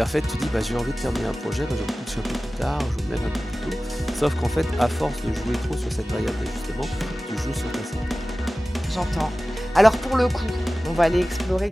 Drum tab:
CC |--------------------------------|--------------------------------|--------------------------------|--------------------------------|
RD |x---x---x---x---x-------x---x---|x---x---x---x---xxx-x---x---x---|x---x---x---x---x-------x---x---|x---x---x---x---x---x---x---x---|
HH |--------------------o-----------|--------------------------------|--------------------o-----------|--------------------------------|
SD |--------o-o-o-o---------o-o---o-|------o-o-o-o-o-ooo-o-o-----o---|--------o-o-o-o---------o-o---o-|------o-o-o---o-----o-o-o-----o-|
BD |o---o-o---------------o---------|o---o-------------------o-----o-|o---o-o---------------o---------|o---o-------------o-------o-----|

CC |--------------------------------|--------------------------------|x-------------------------------|--------------------------------|
RD |x---x---x---x---x-------x---x---|x---x---x---x---x---x---x---x-x-|x---x---x---x---x-------x---x---|x---x---x---x---x---x---x---x---|
HH |--------------------o-----------|--------------------------------|--------------------o-----------|--------------------------------|
SD |--------o-o-o-o---------o-o---o-|------o-o-o-----o-o-o-o-o-----o-|--------o-o-o-o---------o-o---o-|------o-o-o---o-----o-o-o-------|
BD |o---o-o---------------o---------|o---o-------o-o-----------o-----|o---o-o---------------o---------|o---o-------------o-------o-----|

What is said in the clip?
en fait, tu dis, bah, j'ai envie de terminer un projet, bah, je me couche un peu plus tard, je me lève un peu plus tôt. Sauf qu'en fait, à force de jouer trop sur cette variable d'ajustement, tu joues sur ta santé. J'entends. Alors pour le coup, on va aller explorer